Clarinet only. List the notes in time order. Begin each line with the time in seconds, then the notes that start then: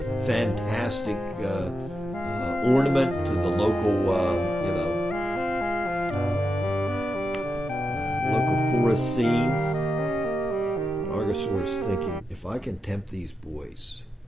0.01 C5
2.13 F5
3.11 D#5
4.11 D5
5.11 F5
6.11 D5
7.70 G5
9.22 F5
9.74 D#5